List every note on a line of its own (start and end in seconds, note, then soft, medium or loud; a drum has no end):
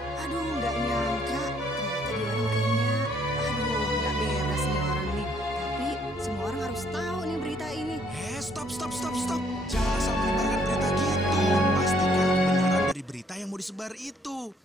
0.00 2.09 C#2 medium
0.00 2.09 C#3 medium
0.00 1.54 F4 medium
0.00 0.54 C#5 medium
0.00 1.58 F5 medium
0.55 1.07 D5 medium
1.08 1.59 C#5 medium
1.58 2.08 B4 medium
1.58 2.09 D5 loud
1.58 2.08 D6 loud
2.08 3.09 A1 medium
2.08 3.08 A2 medium
2.08 2.60 A4 medium
2.08 3.08 C#5 loud
2.08 3.09 C#6 loud
2.58 3.07 C#5 medium
3.06 5.04 D2 medium
3.06 5.03 D3 medium
3.06 4.52 B4 loud
3.06 3.57 D5 medium
3.06 4.53 B5 loud
3.57 4.06 B4 medium
4.05 5.07 F#4 medium
4.56 5.07 C5 medium
4.56 5.07 C6 loud
5.06 6.17 C#2 medium
5.06 6.17 C#3 medium
5.06 6.15 F4 medium
5.06 6.17 G#4 medium
5.06 6.15 F5 loud
6.16 9.48 F#1 medium
6.16 7.19 F#2 medium
6.16 7.30 F4 medium
6.16 9.12 A4 medium
6.16 7.30 F5 medium
7.32 7.90 B2 medium
7.32 8.58 F#4 soft
7.32 8.57 F#5 medium
7.94 8.57 A2 medium
8.54 9.66 B3 medium
8.54 9.67 B5 medium
8.58 9.17 G#2 medium
8.58 9.68 B3 medium
8.58 9.69 B5 medium
9.18 9.72 F#2 soft
9.70 12.70 F#1 loud
9.70 12.69 F#3 medium
9.70 10.75 A3 medium
9.70 9.97 A3 medium
9.70 10.76 A3 medium
9.70 12.91 C#4 medium
9.70 12.69 F#4 medium
9.70 12.70 F#4 medium
9.70 12.91 C#5 medium
9.70 10.76 A5 loud
9.70 10.78 A5 medium
9.70 concert bass drum medium
9.70 crash medium
9.99 10.24 C#4 medium
10.26 10.51 F#4 medium
10.51 10.76 A4 medium
10.73 11.75 G#3 loud
10.73 11.01 F#4 medium
10.73 11.77 G#5 loud
10.73 11.79 G#5 loud
10.77 11.77 G#3 medium
11.02 11.27 C#4 medium
11.29 11.53 A3 medium
11.54 11.77 C#4 medium
11.76 12.73 F#3 loud
11.76 12.74 F#3 loud
11.76 12.01 F#4 medium
11.76 12.73 F#5 loud
11.76 12.78 F#5 medium
12.01 12.25 A4 medium
12.26 12.49 F#4 medium
12.50 12.74 C#4 medium
12.72 12.91 F1 medium
12.72 12.91 F1 loud
12.72 12.91 F3 loud
12.72 12.91 F3 medium
12.72 12.91 G#3 medium
12.72 12.91 G#4 medium
12.72 12.91 F5 loud
12.76 12.91 G#4 medium
12.76 12.91 F5 medium